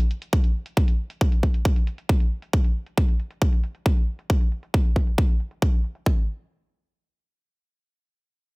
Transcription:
0.11 closed hi-hat medium
0.22 closed hi-hat soft
0.33 kick loud
0.33 closed hi-hat medium
0.44 closed hi-hat soft
0.66 closed hi-hat soft
0.77 kick loud
0.77 closed hi-hat medium
0.88 closed hi-hat medium
1.10 closed hi-hat medium
1.21 kick loud
1.21 closed hi-hat medium
1.32 closed hi-hat soft
1.43 kick medium
1.43 closed hi-hat soft
1.54 closed hi-hat soft
1.65 kick loud
1.65 closed hi-hat medium
1.76 closed hi-hat medium
1.87 closed hi-hat medium
1.98 closed hi-hat soft
2.09 kick loud
2.20 closed hi-hat soft
2.42 closed hi-hat soft
2.53 kick loud
2.64 closed hi-hat medium
2.86 closed hi-hat medium
2.98 kick loud
3.08 closed hi-hat soft
3.20 closed hi-hat soft
3.31 closed hi-hat medium
3.42 kick loud
3.53 closed hi-hat medium
3.64 closed hi-hat medium
3.75 closed hi-hat soft
3.86 kick loud
3.97 closed hi-hat soft
4.19 closed hi-hat soft
4.30 kick loud
4.41 closed hi-hat medium
4.52 closed hi-hat soft
4.63 closed hi-hat medium
4.74 kick loud
4.85 closed hi-hat medium
4.96 kick medium
5.07 closed hi-hat medium
5.18 kick loud
5.29 closed hi-hat medium
5.40 closed hi-hat medium
5.51 closed hi-hat medium
5.62 kick loud
5.73 closed hi-hat soft
5.84 closed hi-hat soft
5.95 closed hi-hat medium
6.06 kick medium

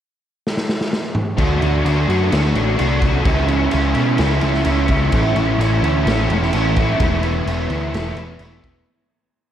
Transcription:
0.47 snare medium
0.57 snare medium
0.69 snare medium
0.81 snare medium
0.93 snare medium
1.15 mid tom medium
1.37 1.58 D2 medium
1.37 1.83 D3 medium
1.37 1.62 A3 medium
1.37 1.60 D4 medium
1.37 1.59 F#4 medium
1.37 kick loud
1.37 crash medium
1.60 1.82 D2 medium
1.60 1.83 A3 medium
1.60 1.85 D4 medium
1.60 1.85 F#4 medium
1.60 crash medium
1.84 2.05 D2 medium
1.84 2.29 D3 medium
1.84 2.10 A3 medium
1.84 2.09 D4 medium
1.84 2.07 F#4 medium
1.84 crash medium
2.08 2.29 F#2 medium
2.08 2.30 A3 medium
2.08 2.31 D4 medium
2.08 2.32 F#4 medium
2.08 crash medium
2.30 2.53 D2 medium
2.30 2.76 D3 medium
2.30 2.56 A3 medium
2.30 2.54 D4 medium
2.30 2.53 F#4 medium
2.30 snare loud
2.30 crash medium
2.54 2.76 A1 medium
2.54 2.77 A3 medium
2.54 2.77 D4 medium
2.54 2.79 F#4 medium
2.54 crash medium
2.77 3.21 C2 medium
2.77 3.23 D3 medium
2.77 3.02 A3 medium
2.77 3.02 D4 medium
2.77 3.00 F#4 medium
2.77 crash medium
3.01 3.24 A3 medium
3.01 3.25 D4 medium
3.01 3.24 F#4 medium
3.01 kick medium
3.01 crash medium
3.24 3.66 C#2 medium
3.24 3.69 C#3 medium
3.24 3.49 G#3 medium
3.24 3.48 C#4 medium
3.24 3.47 E4 medium
3.24 kick loud
3.24 crash medium
3.47 3.70 G#3 medium
3.47 3.71 C#4 medium
3.47 3.72 E4 medium
3.47 crash medium
3.70 3.94 C#2 medium
3.70 4.16 C#3 medium
3.70 3.95 G#3 medium
3.70 3.95 C#4 medium
3.70 3.93 E4 medium
3.70 crash medium
3.94 4.17 B2 medium
3.94 4.17 G#3 medium
3.94 4.18 C#4 medium
3.94 4.19 E4 medium
3.94 crash medium
4.17 4.40 C#2 loud
4.17 4.63 C#3 medium
4.17 4.43 G#3 medium
4.17 4.42 C#4 loud
4.17 4.41 E4 loud
4.17 snare loud
4.17 crash medium
4.41 4.63 C#2 medium
4.41 4.64 G#3 medium
4.41 4.65 C#4 medium
4.41 4.67 E4 medium
4.41 crash medium
4.54 snare soft
4.65 4.87 C#2 medium
4.65 5.11 C#3 medium
4.65 4.91 G#3 medium
4.65 4.89 C#4 medium
4.65 4.88 E4 medium
4.65 crash medium
4.88 5.10 C#2 medium
4.88 5.13 G#3 medium
4.88 5.12 C#4 medium
4.88 5.16 E4 medium
4.88 kick medium
4.88 crash medium
5.12 5.33 A1 medium
5.12 5.60 A2 medium
5.12 5.58 E3 medium
5.12 5.38 A3 medium
5.12 5.36 C#4 medium
5.12 5.35 E4 loud
5.12 kick loud
5.12 crash medium
5.35 5.56 A1 medium
5.35 5.60 A3 medium
5.35 5.60 C#4 medium
5.35 5.61 E4 medium
5.35 crash medium
5.58 5.79 A1 medium
5.58 6.05 E3 medium
5.58 5.84 A3 medium
5.58 5.82 C#4 medium
5.58 5.81 E4 medium
5.58 crash medium
5.81 6.03 D2 medium
5.81 6.06 A3 medium
5.81 6.06 C#4 medium
5.81 6.07 E4 medium
5.81 crash medium
6.04 6.27 A1 medium
6.04 6.52 A2 medium
6.04 6.52 E3 medium
6.04 6.32 A3 medium
6.04 6.30 C#4 loud
6.04 6.29 E4 loud
6.04 snare loud
6.04 crash medium
6.29 6.50 E1 medium
6.29 6.53 A3 medium
6.29 6.53 C#4 medium
6.29 6.55 E4 medium
6.29 crash medium
6.42 snare soft
6.53 6.94 A1 medium
6.53 6.99 E3 medium
6.53 6.77 A3 medium
6.53 6.75 C#4 medium
6.53 6.75 E4 medium
6.53 crash medium
6.75 7.00 A3 medium
6.75 6.99 C#4 medium
6.75 7.02 E4 medium
6.75 kick medium
6.75 crash medium
6.99 7.41 E1 medium
6.99 7.45 E3 medium
6.99 7.25 A3 medium
6.99 7.24 B3 medium
6.99 7.23 E4 medium
6.99 kick loud
6.99 crash medium
7.23 7.46 A3 medium
7.23 7.47 B3 medium
7.23 7.47 E4 medium
7.23 crash medium
7.46 7.67 E1 medium
7.46 7.92 E3 medium
7.46 7.71 A3 medium
7.46 7.70 B3 medium
7.46 7.69 E4 medium
7.46 crash medium
7.69 7.90 D2 medium
7.69 7.93 A3 medium
7.69 7.94 B3 medium
7.69 7.95 E4 medium
7.69 crash medium
7.93 8.13 E1 medium
7.93 8.39 E3 medium
7.93 8.18 A3 medium
7.93 8.17 B3 medium
7.93 8.16 E4 loud
7.93 snare loud
7.93 crash medium
8.15 8.36 E1 medium
8.15 8.41 B3 medium
8.15 8.42 E4 medium
8.15 crash medium
8.20 8.40 A3 medium
8.39 8.60 E1 medium
8.39 8.85 E3 medium
8.39 8.66 A3 medium
8.39 8.65 B3 medium
8.39 crash medium
8.43 8.63 E4 medium
8.64 8.87 A3 medium
8.64 8.87 B3 medium
8.64 8.86 E4 medium
8.64 kick medium
8.64 crash medium

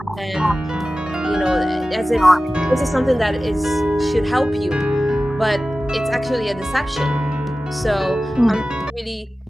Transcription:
0.00 0.35 G#1 medium
0.00 0.34 G#2 medium
0.00 0.72 F#3 medium
0.00 1.76 A#3 medium
0.00 1.08 D#4 medium
0.00 0.36 C5 medium
0.00 0.84 D#5 medium
0.34 2.57 D#2 medium
0.34 2.57 A#4 medium
0.69 0.96 B4 medium
0.73 2.58 F#3 soft
0.85 1.05 D#5 medium
0.96 1.12 C#5 medium
1.06 1.81 D#4 medium
1.06 1.20 D#5 medium
1.14 1.29 F5 medium
1.24 1.42 F#5 medium
1.34 1.53 G#5 medium
1.45 2.17 F#4 medium
1.45 2.57 F#5 medium
1.82 3.26 D#4 medium
2.18 2.58 F#4 medium
2.18 4.73 D#5 medium
2.55 4.74 E2 medium
2.55 4.38 C#5 medium
2.91 6.81 G#3 soft
3.27 3.99 D#4 medium
3.64 4.34 G#4 medium
3.64 6.95 B4 medium
4.00 4.74 D#4 medium
4.35 4.70 G#4 medium
4.71 6.97 C#2 medium
4.71 6.97 G#4 medium
5.08 6.24 B3 soft
5.50 6.98 E4 soft
5.89 6.60 C#4 medium
5.89 6.97 E5 medium
6.26 6.97 B3 medium
6.61 7.99 C#4 soft
6.61 8.69 C#5 medium
6.96 8.90 D2 medium
6.96 8.52 B4 medium
7.32 8.34 A3 soft
7.66 8.90 F#4 soft
8.00 8.69 C#4 medium
8.00 8.90 A4 medium
8.35 8.90 A3 medium
8.53 8.81 B4 medium
8.70 8.90 C#4 medium
8.70 8.90 C#5 medium

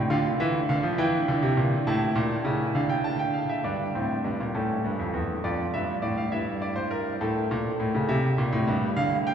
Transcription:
0.10 0.28 D3 medium
0.10 0.96 F4 medium
0.10 0.28 F5 medium
0.40 0.58 E3 medium
0.40 0.58 E5 medium
0.69 0.83 D3 medium
0.69 0.87 F5 medium
0.83 0.97 F3 medium
0.98 1.16 E3 medium
0.98 1.83 E4 medium
0.98 1.84 G5 medium
1.28 1.42 D3 medium
1.42 1.56 C3 medium
1.57 1.75 A#2 medium
1.87 2.05 A2 medium
1.87 3.61 E4 medium
1.87 2.73 A5 medium
2.16 2.34 A#2 medium
2.44 2.63 C#3 medium
2.75 3.62 D3 medium
2.75 2.89 F5 medium
2.89 3.04 G5 medium
3.04 3.19 A5 medium
3.19 3.34 G5 medium
3.34 3.49 F5 medium
3.49 3.64 E5 medium
3.64 3.83 G2 medium
3.64 3.83 D4 medium
3.64 4.51 D5 medium
3.95 4.13 A2 medium
3.95 4.13 C4 medium
4.24 4.39 G2 medium
4.24 4.43 D4 medium
4.40 4.54 A#2 medium
4.55 4.73 A2 medium
4.55 5.42 C#4 soft
4.55 5.42 A4 medium
4.84 4.99 G2 medium
4.99 5.14 F2 medium
5.13 5.32 E2 medium
5.44 5.62 F2 medium
5.44 6.30 F4 medium
5.44 5.62 D5 medium
5.74 5.92 G2 medium
5.74 5.92 E5 medium
6.02 6.21 A2 medium
6.02 6.17 D5 medium
6.17 6.32 F5 medium
6.32 7.18 G2 medium
6.32 7.18 E4 medium
6.32 6.50 E5 medium
6.62 6.76 D5 medium
6.76 6.91 C5 medium
6.91 7.09 A#4 medium
7.21 7.39 A2 medium
7.21 8.07 A4 medium
7.51 7.69 A#2 medium
7.80 7.94 A2 medium
7.94 8.09 C#3 medium
8.09 8.27 C3 medium
8.09 8.94 E5 medium
8.38 8.53 A#2 medium
8.52 8.67 A2 medium
8.67 8.86 G2 medium
8.96 9.35 D3 medium
8.96 9.15 F5 medium
9.27 9.35 G5 medium

